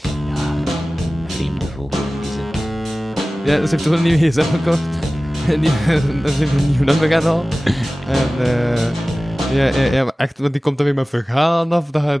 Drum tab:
HH |x-x-x-x-x-x-x-x-|x-x-x-x-x-x-x-x-|x-x-x-x-x-x-x-x-|x-x-x-x-x-x-x---|
SD |--o-o-------o---|----o----o--o---|--o-o----o--o---|--o-o----o--o-o-|
FT |----------------|----------------|----------------|---------------o|
BD |o-----o---o-----|o-----o---o-----|o-----o---o-----|o-----o---o-----|